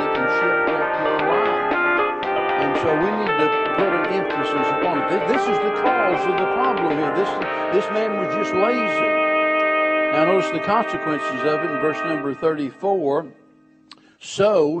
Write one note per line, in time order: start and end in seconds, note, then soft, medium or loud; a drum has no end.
0.00 1.17 D#3 medium
0.00 0.15 F3 medium
0.00 0.89 A#3 medium
0.00 1.17 A#3 medium
0.00 0.15 D4 medium
0.00 2.20 D4 medium
0.00 0.16 D#4 medium
0.00 1.17 F4 medium
0.00 0.16 G4 medium
0.00 0.89 G4 medium
0.00 1.17 G4 medium
0.00 0.18 A4 loud
0.00 0.89 D5 medium
0.00 muted clean electric guitar stroke soft
0.15 0.36 D#3 loud
0.15 0.35 F3 medium
0.15 0.35 D4 medium
0.15 0.35 D#4 medium
0.15 0.35 G4 medium
0.15 0.94 A#4 loud
0.15 muted clean electric guitar stroke soft
0.15 kick loud
0.15 closed hi-hat loud
0.29 muted clean electric guitar stroke soft
0.41 0.71 F3 medium
0.41 0.71 D4 medium
0.41 0.71 D#4 medium
0.41 0.71 G4 medium
0.41 closed hi-hat medium
0.54 0.64 D#2 loud
0.54 muted clean electric guitar stroke soft
0.67 0.88 D#2 medium
0.67 0.84 F4 medium
0.67 0.80 G4 loud
0.67 0.79 D5 loud
0.67 snare loud
0.67 closed hi-hat medium
0.80 1.10 F3 medium
0.80 1.10 D4 medium
0.80 1.10 D#4 medium
0.80 1.10 F4 loud
0.80 muted clean electric guitar stroke soft
0.93 1.14 D#2 medium
0.93 muted clean electric guitar stroke soft
0.93 open hi-hat medium
1.06 1.18 F4 medium
1.06 1.19 G4 medium
1.06 1.19 D5 medium
1.19 1.40 D2 medium
1.19 1.49 F3 medium
1.19 2.22 F3 medium
1.19 1.95 C4 medium
1.19 2.22 C4 medium
1.19 1.49 C4 medium
1.19 1.49 D4 medium
1.19 1.96 G#4 medium
1.19 1.75 G#4 loud
1.19 1.50 G#4 medium
1.19 1.95 E5 medium
1.19 muted clean electric guitar stroke soft
1.19 kick loud
1.19 closed hi-hat loud
1.32 1.44 F4 medium
1.32 1.45 C5 medium
1.32 1.46 D5 medium
1.32 snare soft
1.45 1.58 F4 medium
1.45 1.58 C5 medium
1.45 1.57 D5 medium
1.45 kick medium
1.45 closed hi-hat medium
1.58 1.69 D2 loud
1.58 1.78 F3 medium
1.58 1.78 C4 medium
1.58 1.78 D4 medium
1.58 1.78 F4 medium
1.71 1.97 E2 medium
1.71 1.98 F4 loud
1.71 muted clean electric guitar stroke soft
1.71 snare loud
1.71 closed hi-hat medium
1.84 2.14 F3 medium
1.84 2.14 C4 medium
1.84 2.14 D4 medium
1.84 2.15 G4 medium
1.84 muted clean electric guitar stroke medium
1.97 2.18 D2 medium
1.97 2.14 F4 medium
1.97 2.10 G#4 medium
1.97 2.11 C5 medium
1.97 2.10 D5 loud
1.97 closed hi-hat medium
2.11 muted clean electric guitar stroke soft
2.22 2.44 G2 loud
2.22 2.42 F3 medium
2.22 3.25 G3 medium
2.22 2.99 B3 medium
2.22 3.25 B3 medium
2.22 2.43 B3 medium
2.22 2.43 D#4 medium
2.22 3.25 F4 medium
2.22 2.99 F4 medium
2.22 2.43 G4 medium
2.22 2.99 D#5 medium
2.22 muted clean electric guitar stroke soft
2.22 kick loud
2.22 closed hi-hat loud
2.26 2.98 G4 loud
2.36 2.48 F4 medium
2.36 2.49 B4 medium
2.36 2.49 D#5 medium
2.49 2.78 F3 medium
2.49 2.79 B3 medium
2.49 2.79 D#4 medium
2.49 2.62 F4 medium
2.49 2.79 G4 medium
2.49 2.62 B4 medium
2.49 2.60 D#5 medium
2.49 kick medium
2.49 closed hi-hat medium
2.62 2.72 G1 medium
2.62 muted clean electric guitar stroke soft
2.62 kick medium
2.62 snare soft
2.74 2.96 G1 loud
2.74 muted clean electric guitar stroke soft
2.74 snare loud
2.74 closed hi-hat medium
2.87 3.17 F3 loud
2.87 3.18 B3 medium
2.87 3.18 D#4 medium
2.87 3.18 F4 loud
2.87 muted clean electric guitar stroke soft
2.87 snare soft
3.01 3.22 C#2 medium
3.01 open hi-hat medium
3.13 muted clean electric guitar stroke medium
3.25 3.48 C2 loud
3.25 5.33 C3 medium
3.25 3.56 D#3 medium
3.25 5.33 G3 medium
3.25 5.04 A3 medium
3.25 5.33 A3 medium
3.25 3.56 C4 medium
3.25 3.57 D4 medium
3.25 5.33 D4 medium
3.25 5.33 D#4 medium
3.25 5.04 G4 medium
3.25 3.57 A4 medium
3.25 3.82 A4 loud
3.25 5.04 D5 medium
3.25 muted clean electric guitar stroke soft
3.25 kick loud
3.25 closed hi-hat medium
3.39 3.50 D#4 medium
3.39 3.51 A4 medium
3.39 3.52 D5 medium
3.52 3.65 D#4 medium
3.52 3.65 A4 medium
3.52 3.64 D5 medium
3.52 closed hi-hat medium
3.65 3.80 C2 medium
3.65 3.85 D#3 medium
3.65 3.85 C4 medium
3.65 3.85 D4 medium
3.65 3.86 F4 medium
3.65 muted clean electric guitar stroke soft
3.65 kick medium
3.78 4.05 D2 medium
3.78 4.06 F4 medium
3.78 muted clean electric guitar stroke soft
3.78 snare loud
3.78 closed hi-hat medium
3.90 4.21 D#3 medium
3.90 4.21 C4 medium
3.90 4.21 D4 medium
3.90 4.21 G4 medium
3.90 muted clean electric guitar stroke soft
4.03 4.25 C2 medium
4.03 4.21 D#4 medium
4.03 4.26 G4 medium
4.03 4.17 A4 medium
4.03 4.16 D5 loud
4.03 kick medium
4.03 closed hi-hat medium
4.17 muted clean electric guitar stroke soft
4.25 4.34 G#4 medium
4.29 4.50 D#3 medium
4.29 4.50 C4 medium
4.29 4.50 D4 medium
4.29 5.09 A4 loud
4.29 4.50 C5 medium
4.29 muted clean electric guitar stroke soft
4.29 kick loud
4.29 closed hi-hat loud
4.43 muted clean electric guitar stroke medium
4.55 4.78 C3 medium
4.55 4.86 D#3 medium
4.55 4.86 C4 medium
4.55 4.86 D4 medium
4.55 4.86 A4 medium
4.55 closed hi-hat medium
4.69 muted clean electric guitar stroke soft
4.81 5.04 C2 loud
4.81 4.99 D#4 medium
4.81 4.96 A4 medium
4.81 4.94 D5 medium
4.81 snare loud
4.81 closed hi-hat medium
4.94 5.24 D#3 loud
4.94 5.25 C4 medium
4.94 5.25 D4 medium
4.94 5.25 A4 loud
4.94 muted clean electric guitar stroke soft
4.94 snare soft
5.08 5.29 B1 medium
5.08 muted clean electric guitar stroke soft
5.08 open hi-hat medium
5.21 5.35 D#4 medium
5.21 5.34 A4 medium
5.21 5.34 D5 medium
5.33 5.55 A#1 loud
5.33 5.64 D3 medium
5.33 7.13 G#3 medium
5.33 5.64 G#3 medium
5.33 7.41 G#3 medium
5.33 7.41 A#3 medium
5.33 5.64 C4 medium
5.33 7.41 D4 medium
5.33 5.64 G4 medium
5.33 5.87 G#4 loud
5.33 7.12 C5 medium
5.33 7.13 G5 medium
5.33 muted clean electric guitar stroke soft
5.33 kick loud
5.33 closed hi-hat loud
5.47 5.59 G#4 medium
5.47 5.60 D5 medium
5.47 5.60 G5 medium
5.60 5.73 G#4 medium
5.60 5.73 D5 medium
5.60 5.72 G5 medium
5.60 closed hi-hat medium
5.73 5.84 A#1 medium
5.73 5.93 D3 medium
5.73 5.93 G#3 medium
5.73 5.93 C4 medium
5.73 5.94 A#4 medium
5.73 muted clean electric guitar stroke soft
5.86 6.12 C2 medium
5.86 6.10 F4 loud
5.86 muted clean electric guitar stroke soft
5.86 snare loud
5.86 closed hi-hat medium
5.98 6.29 D3 medium
5.98 6.29 G#3 medium
5.98 6.29 C4 medium
5.98 6.30 G#4 medium
5.98 muted clean electric guitar stroke medium
6.11 6.33 A#1 medium
6.11 7.12 G4 loud
6.11 6.29 G#4 medium
6.11 6.25 D5 medium
6.11 6.24 G5 medium
6.11 open hi-hat medium
6.25 muted clean electric guitar stroke soft
6.37 6.49 A#2 loud
6.37 6.58 D3 medium
6.37 6.58 G#3 medium
6.37 6.58 C4 medium
6.37 6.58 A#4 medium
6.37 muted clean electric guitar stroke soft
6.37 kick loud
6.37 closed hi-hat loud
6.51 muted clean electric guitar stroke soft
6.63 6.75 A#1 medium
6.63 6.94 D3 medium
6.63 6.94 G#3 medium
6.63 6.94 C4 medium
6.63 6.94 G4 medium
6.63 kick medium
6.63 closed hi-hat medium
6.77 6.88 A#1 medium
6.77 muted clean electric guitar stroke soft
6.77 kick medium
6.77 snare soft
6.90 muted clean electric guitar stroke soft
6.90 snare loud
6.90 closed hi-hat medium
7.02 7.14 D#2 medium
7.02 7.33 D3 medium
7.02 7.33 G#3 medium
7.02 7.33 C4 medium
7.02 7.33 F4 loud
7.02 muted clean electric guitar stroke soft
7.15 7.26 D2 medium
7.15 open hi-hat medium
7.28 7.39 C#2 medium
7.28 muted clean electric guitar stroke soft
7.40 12.19 C2 medium
7.40 12.21 C3 medium
7.40 12.17 D#3 medium
7.40 12.20 G3 medium
7.40 12.19 A3 medium
7.40 12.21 A3 medium
7.40 12.20 C4 medium
7.40 12.21 C4 medium
7.40 12.22 D#4 medium
7.40 12.20 D#4 medium
7.40 12.21 D#4 loud
7.40 12.19 G4 medium
7.40 12.25 A4 medium
7.40 12.19 D#5 medium
7.40 kick loud
7.40 crash medium
7.45 12.22 D#4 medium
7.45 12.27 D5 medium